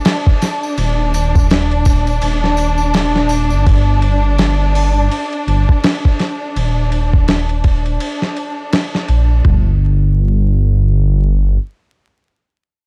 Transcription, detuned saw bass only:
0, 0, Header, 1, 2, 480
1, 0, Start_track
1, 0, Tempo, 722892
1, 515, Time_signature, 4, 2, 24, 8
1, 8542, End_track
2, 0, Start_track
2, 0, Title_t, "Detuned saw bass"
2, 0, Program_c, 0, 39
2, 516, Note_on_c, 0, 27, 98
2, 1456, Note_off_c, 0, 27, 0
2, 1474, Note_on_c, 0, 27, 99
2, 2341, Note_on_c, 0, 31, 97
2, 2351, Note_off_c, 0, 27, 0
2, 2426, Note_off_c, 0, 31, 0
2, 2434, Note_on_c, 0, 31, 94
2, 3376, Note_off_c, 0, 31, 0
2, 3634, Note_on_c, 0, 31, 81
2, 3759, Note_off_c, 0, 31, 0
2, 4356, Note_on_c, 0, 27, 93
2, 5297, Note_off_c, 0, 27, 0
2, 6035, Note_on_c, 0, 34, 76
2, 6251, Note_off_c, 0, 34, 0
2, 6274, Note_on_c, 0, 31, 87
2, 7688, Note_off_c, 0, 31, 0
2, 8542, End_track
0, 0, End_of_file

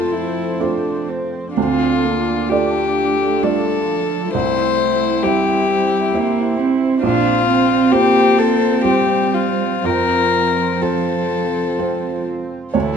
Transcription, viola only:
0, 0, Header, 1, 2, 480
1, 0, Start_track
1, 0, Tempo, 963082
1, 781, Tempo, 931677
1, 782, Time_signature, 3, 2, 24, 8
1, 1741, Tempo, 900901
1, 4621, Tempo, 974026
1, 6657, End_track
2, 0, Start_track
2, 0, Title_t, "Viola"
2, 0, Program_c, 0, 41
2, 0, Note_on_c, 0, 65, 50
2, 60, Note_on_c, 0, 64, 47
2, 68, Note_off_c, 0, 65, 0
2, 302, Note_on_c, 0, 62, 50
2, 309, Note_off_c, 0, 64, 0
2, 543, Note_on_c, 0, 60, 44
2, 550, Note_off_c, 0, 62, 0
2, 782, Note_off_c, 0, 60, 0
2, 788, Note_on_c, 0, 62, 45
2, 2206, Note_off_c, 0, 62, 0
2, 2225, Note_on_c, 0, 64, 49
2, 3639, Note_off_c, 0, 64, 0
2, 3670, Note_on_c, 0, 60, 65
2, 5098, Note_off_c, 0, 60, 0
2, 5116, Note_on_c, 0, 60, 52
2, 5583, Note_off_c, 0, 60, 0
2, 5593, Note_on_c, 0, 60, 43
2, 6427, Note_off_c, 0, 60, 0
2, 6548, Note_on_c, 0, 64, 48
2, 6657, Note_off_c, 0, 64, 0
2, 6657, End_track
0, 0, End_of_file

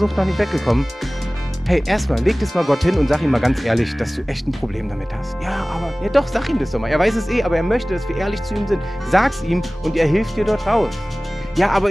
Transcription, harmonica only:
0, 0, Header, 1, 2, 480
1, 0, Start_track
1, 0, Tempo, 638298
1, 1250, Time_signature, 4, 2, 24, 8
1, 8919, End_track
2, 0, Start_track
2, 0, Title_t, "Harmonica"
2, 0, Program_c, 0, 22
2, 285, Note_on_c, 0, 69, 91
2, 673, Note_off_c, 0, 69, 0
2, 767, Note_on_c, 0, 72, 85
2, 901, Note_off_c, 0, 72, 0
2, 1966, Note_on_c, 0, 69, 97
2, 2354, Note_off_c, 0, 69, 0
2, 4129, Note_on_c, 0, 69, 85
2, 4516, Note_off_c, 0, 69, 0
2, 5329, Note_on_c, 0, 67, 83
2, 5423, Note_off_c, 0, 67, 0
2, 5475, Note_on_c, 0, 67, 71
2, 5536, Note_off_c, 0, 67, 0
2, 6769, Note_on_c, 0, 67, 82
2, 7067, Note_off_c, 0, 67, 0
2, 7971, Note_on_c, 0, 69, 81
2, 8356, Note_off_c, 0, 69, 0
2, 8450, Note_on_c, 0, 72, 80
2, 8582, Note_off_c, 0, 72, 0
2, 8919, End_track
0, 0, End_of_file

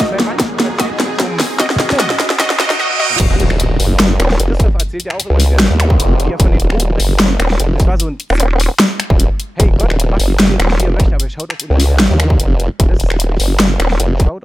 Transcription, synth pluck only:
0, 0, Header, 1, 2, 480
1, 0, Start_track
1, 0, Time_signature, 4, 2, 24, 8
1, 0, Key_signature, -6, "minor"
1, 0, Tempo, 400000
1, 17154, End_track
2, 0, Start_track
2, 0, Title_t, "Synth pluck"
2, 0, Program_c, 0, 84
2, 0, Note_on_c, 0, 66, 70
2, 0, Note_on_c, 0, 75, 90
2, 327, Note_off_c, 0, 66, 0
2, 327, Note_off_c, 0, 75, 0
2, 955, Note_on_c, 0, 66, 73
2, 955, Note_on_c, 0, 75, 95
2, 1287, Note_off_c, 0, 66, 0
2, 1287, Note_off_c, 0, 75, 0
2, 1916, Note_on_c, 0, 66, 72
2, 1916, Note_on_c, 0, 75, 96
2, 2248, Note_off_c, 0, 66, 0
2, 2248, Note_off_c, 0, 75, 0
2, 2396, Note_on_c, 0, 66, 76
2, 2396, Note_on_c, 0, 75, 102
2, 2728, Note_off_c, 0, 66, 0
2, 2728, Note_off_c, 0, 75, 0
2, 2876, Note_on_c, 0, 66, 78
2, 2876, Note_on_c, 0, 75, 101
2, 3098, Note_off_c, 0, 66, 0
2, 3098, Note_off_c, 0, 75, 0
2, 3116, Note_on_c, 0, 66, 74
2, 3116, Note_on_c, 0, 75, 103
2, 3338, Note_off_c, 0, 66, 0
2, 3338, Note_off_c, 0, 75, 0
2, 3355, Note_on_c, 0, 66, 78
2, 3355, Note_on_c, 0, 75, 102
2, 3577, Note_off_c, 0, 66, 0
2, 3577, Note_off_c, 0, 75, 0
2, 3597, Note_on_c, 0, 66, 83
2, 3597, Note_on_c, 0, 75, 104
2, 3818, Note_off_c, 0, 66, 0
2, 3818, Note_off_c, 0, 75, 0
2, 17154, End_track
0, 0, End_of_file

